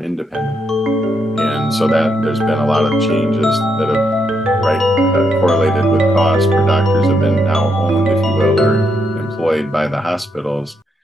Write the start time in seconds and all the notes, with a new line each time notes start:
0.35 A2 A4 G5
0.69 A4 C#6
0.86 C#4 C#5
1.03 G4 D5
1.37 E5 E6
1.55 G5
1.89 C#5
2.06 E5
2.23 A4
2.40 A4 G5
2.75 A4 C#6
2.92 C#4 C#5
3.09 G4 D5
3.43 E5 E6
3.61 G5
3.95 C#5
4.12 E5
4.29 A4
4.46 G2 B4 G5
4.63 B5
4.80 B4 B5
4.97 C#4 C#5
5.14 G4 D5
5.31 C#5
5.48 E5 D6
5.66 G5
5.83 E4 D5
6.00 C#5
6.17 E5 B5
6.34 G4 B4
6.52 B4 G5
6.69 B5
6.86 B4 B5
7.03 C#4 C#5
7.20 G4 D5
7.37 C#5
7.55 E5 D6
7.73 G5
7.89 E4 D5
8.06 C#5
8.23 E5 B5
8.41 G4 B4
8.58 A2 F#4 E5 F#6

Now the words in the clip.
independent. And so that there's been a lot of changes that have, right, uh, correlated with cost where doctors have been now owned, if you will, or employed by the hospitals,